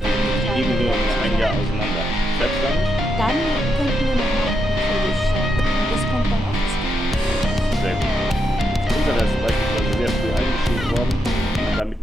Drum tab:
CC |----------------|----------------|----------------|x---------------|
HH |----------------|----------------|----------------|----o---o---o---|
SD |----------------|----------------|----------------|----o-------o---|
BD |----------------|----------------|----------------|o-oo--o-o-oo--o-|

CC |----------------|
HH |o---o---o---o---|
SD |----o-------o---|
BD |o-oo--o-o-oo--o-|